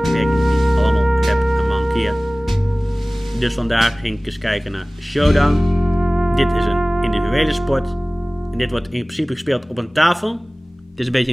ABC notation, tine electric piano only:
X:1
M:4/4
L:1/8
Q:"Swing" 1/4=40
K:F
V:1 name="Tine electric piano"
[E,B,CDG]8 | [F,,F,A,DG]8 |]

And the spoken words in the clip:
beperkingen die ik allemaal heb en mankeer. Dus vandaar ging ik eens kijken naar Showdown. Dit is een individuele sport. En dit wordt in principe gespeeld op een tafel. Het is een beetje